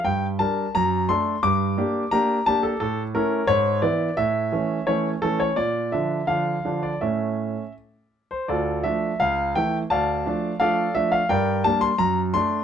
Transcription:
<<
  \new Staff \with { instrumentName = "Grand piano" } { \time 2/4 \key d \minor \tempo 4 = 86 g''8 a''8 bes''8 c'''8 | d'''4 bes''8 a''16 a'16 | a'8 bes'8 cis''8 d''8 | e''4 cis''8 a'16 cis''16 |
d''8 e''8 f''8. d''16 | e''4 r8. c''16 | <f' a' d''>8 e''8 f''8 g''8 | <d'' f'' a''>4 <a' d'' f''>8 e''16 f''16 |
<bes' d'' g''>8 a''16 c'''16 bes''8 c'''8 | }
  \new Staff \with { instrumentName = "Grand piano" } { \time 2/4 \key d \minor g,8 <g d' bes'>8 fis,8 <a d' a'>8 | g,8 <bes d' g'>8 <bes d' g'>8 <bes d' g'>8 | a,8 <a cis' e'>8 gis,8 <e b e'>8 | a,8 <e a cis'>8 <e a cis'>8 <e a cis'>8 |
bes,8 <d f d'>8 <d f d'>8 <d f d'>8 | <a, a cis'>4 r4 | d,8 <f a d'>8 cis,8 <e a e'>8 | d,8 <f a d'>8 <f a d'>8 <f a d'>8 |
g,8 <g bes d'>8 fis,8 <a d'>8 | }
>>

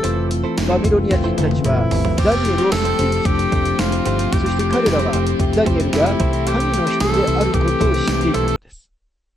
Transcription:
<<
  \new Staff \with { instrumentName = "Tenor saxophone" } { \time 4/4 \key f \lydian \tempo 4 = 112 a'8 r2 r8 e'4 | g'4 a'4 g'4 f'4 | g'8 g'2 r8 e'4 | g'4 a'4 g'4. a'8 | }
  \new Staff \with { instrumentName = "Clean electric guitar" } { \time 4/4 \key f \lydian <c' e' a' c''>8 r16 <c' e' a' c''>16 r16 <c' e' a' c''>16 r8. <c' e' a' c''>16 <c' e' a' c''>16 r4 r16 | <a c' g' c''>8 r16 <a c' g' c''>16 r16 <a c' g' c''>16 <a c' g' c''>16 r8. <a c' g' c''>16 r8. <a c' g' c''>16 <a c' g' c''>16 | <a c' g' c''>8 r16 <a c' g' c''>16 r16 <a c' g' c''>16 <a c' g' c''>16 r8. <a c' g' c''>16 r8. <c' e' a' c''>16 <c' e' a' c''>16 | <c' e' a' c''>8 r16 <c' e' a' c''>16 r16 <c' e' a' c''>16 <c' e' a' c''>16 r8. <c' e' a' c''>16 r8. <c' e' a' c''>16 <c' e' a' c''>16 | }
  \new Staff \with { instrumentName = "Distorted electric guitar" } { \time 4/4 \key f \lydian r1 | <f c' f'>8 <c' f'>4. <f c' f'>2 | <f c' f'>8 <c' f'>4. <f c' f'>4. <c g c'>8~ | <c g c'>8 <g c'>4. <c g c'>2 | }
  \new Staff \with { instrumentName = "Tine electric piano" } { \time 4/4 \key f \lydian << { r2. <f' a'>16 <a' c''>16 <g' b'>16 <f' a'>16~ | <f' a'>16 r2. r8. | r1 | r1 | } \\ { <e a c' f'>8 <e a c' f'>8 <e a c' d'>8 <e a c' f'>8 <e a c' f'>8 <e a c' e'>8 r4 | <f a c' g'>8 <f a c' e'>8 <f a c' g'>8 <f a c' g'>8 <f a c' d'>8 <f a c' d'>8 <f a c' e'>8 <f a c' g'>8 | <f a c' e'>8 <f a c' g'>8 <f a c' e'>8 <f a c' g'>8 <f a c' g'>8 <f a c' e'>8 <f a c' g'>8 <e a c' g'>8~ | <e a c' g'>8 <e a c' g'>8 <c' g'>8 <e a c' g'>8 <e a c' a'>8 <e a c'>8 <e a c' g'>8 <e a c' g'>8 | } >> }
  \new Staff \with { instrumentName = "Fingered electric bass" } { \clef bass \time 4/4 \key f \lydian f,,4 f,,8 f,,8 f,,8 f,,8 f,,8 g,,8 | f,,4 f,,8 f,,8 f,,8 f,,8 f,,8 g,,8 | f,,4 f,,8 f,,8 f,,8 f,,8 f,,8 c,8~ | c,4 c,8 c,8 c,8 c,8 c,8 b,,8 | }
  \new DrumStaff \with { instrumentName = "Drums" } \drummode { \time 4/4 hh8 hh8 <hh sn tamb>8 <hh bd>8 <hh bd sn>8 <hh tommh>16 tommh16 <hh toml>8 <hho tomfh>16 tomfh16 | <cymc hh bd>16 hh16 hh16 hh16 <hh sn tamb>16 hh16 hh16 hh16 <hh bd>16 hh16 <hh bd>16 hh16 <hh sn tamb>16 hh16 hh16 hh16 | <hh bd>16 hh16 hh16 hh16 <hh sn tamb>16 hh16 hh16 hh16 <hh bd>16 hh16 <hh bd>16 hh16 <hh sn tamb>16 hh16 <hh bd>16 hh16 | hh16 hh16 hh16 hh16 <hh sn tamb>16 hh16 hh16 hh16 <hh bd>16 hh16 <hh bd>16 hh16 <hh sn tamb>16 hh16 hh16 hh16 | }
>>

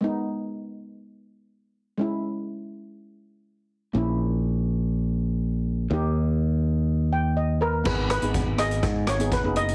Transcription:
<<
  \new Staff \with { instrumentName = "Steel pan" } { \time 4/4 \key gis \minor \tempo 4 = 123 r1 | r1 | r1 | r2. r8 ais'8 |
b'8 b'4 dis''4 cis''8 b'8 dis''8 | }
  \new Staff \with { instrumentName = "Steel pan" } { \time 4/4 \key gis \minor << { r1 | r1 | r1 | r2 r8 g''8 dis''8 b'8 |
r1 | } \\ { <gis b dis'>1 | <gis cis' e'>1 | <ais cis' e'>1 | <ais dis' g'>1 |
<b dis' gis'>8 r16 <b dis' gis'>8 r16 <b dis' gis'>8. r8 <b dis' gis'>16 r16 <b dis' gis'>8 r16 | } >> }
  \new Staff \with { instrumentName = "Fingered electric bass" } { \clef bass \time 4/4 \key gis \minor r1 | r1 | ais,,1 | dis,1 |
gis,,8. gis,,8 gis,,8. gis,8 gis,,8. fis,,8. | }
  \new DrumStaff \with { instrumentName = "Drums" } \drummode { \time 4/4 r4 r4 r4 r4 | r4 r4 r4 r4 | r4 r4 r4 r4 | r4 r4 r4 r4 |
<cymc bd>8 <hh ss>16 hh16 <hh bd>8 <hh ss>16 hh16 <hh bd ss>8 <hh ss>16 hh16 <hh bd>8 hh16 hh16 | }
>>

